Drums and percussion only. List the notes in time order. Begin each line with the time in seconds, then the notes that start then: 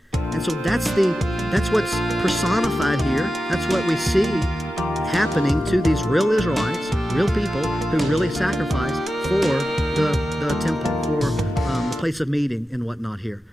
0.14 kick, closed hi-hat
0.32 closed hi-hat
0.50 closed hi-hat
0.68 closed hi-hat
0.85 snare, closed hi-hat
1.03 closed hi-hat
1.21 kick, closed hi-hat
1.39 closed hi-hat
1.57 kick, closed hi-hat
1.75 closed hi-hat
1.93 closed hi-hat
2.11 closed hi-hat
2.28 snare, closed hi-hat
2.46 closed hi-hat
2.64 closed hi-hat
2.82 closed hi-hat
2.99 kick, closed hi-hat
3.18 closed hi-hat
3.35 closed hi-hat
3.53 closed hi-hat
3.71 snare, closed hi-hat
3.89 closed hi-hat
4.06 kick, closed hi-hat
4.24 closed hi-hat
4.42 kick, closed hi-hat
4.60 closed hi-hat
4.78 closed hi-hat
4.96 closed hi-hat
5.14 snare, closed hi-hat
5.32 closed hi-hat
5.49 kick, closed hi-hat
5.68 closed hi-hat
5.85 kick, closed hi-hat
6.03 closed hi-hat
6.21 closed hi-hat
6.38 closed hi-hat
6.56 snare, closed hi-hat
6.74 closed hi-hat
6.92 kick, closed hi-hat
7.10 closed hi-hat
7.28 kick, closed hi-hat
7.46 closed hi-hat
7.64 closed hi-hat
7.82 closed hi-hat
7.99 snare, closed hi-hat
8.17 closed hi-hat
8.35 closed hi-hat
8.53 closed hi-hat
8.71 kick, closed hi-hat
8.89 closed hi-hat
9.06 closed hi-hat
9.24 closed hi-hat
9.42 snare, closed hi-hat
9.60 closed hi-hat
9.78 kick, closed hi-hat
9.96 closed hi-hat
10.13 kick, closed hi-hat
10.32 closed hi-hat
10.50 closed hi-hat
10.68 closed hi-hat
10.86 closed hi-hat, high tom
11.03 closed hi-hat
11.21 mid tom, open hi-hat
11.39 closed hi-hat, floor tom
11.57 kick, crash
11.75 closed hi-hat
11.92 closed hi-hat